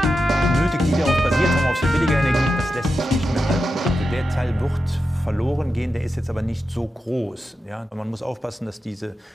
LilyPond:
<<
  \new Staff \with { instrumentName = "Trumpet" } { \time 4/4 \key f \minor \tempo 4 = 118 f'4. r8 ees''8 c''4 bes'8 | aes'4. r2 r8 | r1 | r1 | }
  \new Staff \with { instrumentName = "Clean electric guitar" } { \clef bass \time 4/4 \key f \minor ees8 r16 f8 r16 ees8 c8 r16 f8 r16 ees8 | ees8 r16 f8 r16 ees8 c8 r16 f8 r16 f8~ | f8 r2. r8 | r1 | }
  \new Staff \with { instrumentName = "Fingered electric bass" } { \clef bass \time 4/4 \key f \minor f,,16 aes,,4~ aes,,16 f,8 f,,4. f,,16 ees,16 | aes,,16 c,8 r8. f,,16 r16 f,,8 aes,,8 r8 f,,8~ | f,,1~ | f,,1 | }
  \new DrumStaff \with { instrumentName = "Drums" } \drummode { \time 4/4 <hh bd>16 hh16 <hh sn>16 <hh bd sn>16 <hh bd>16 hh16 <hho bd>16 <hh sn>16 hh16 <hh bd>16 <hh sn>16 sn16 hh8 <hho bd>16 hh16 | <hh bd>16 hh16 <hh sn>16 <hh bd>16 <hh bd>16 hh16 <hho bd>16 <hh sn>16 hh16 <hh bd sn>16 <hh sn>16 <hh sn>16 sn16 sn16 <cymc bd>8 | r4 r4 r4 r4 | r4 r4 r4 r4 | }
>>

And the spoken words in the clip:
nötig, die darauf basiert haben, auf sehr billige Energie, das lässt sich nicht mehr halten. Ja. Also der Teil wird verloren gehen, der ist jetzt aber nicht so groß. Ja. Man muss aufpassen, dass diese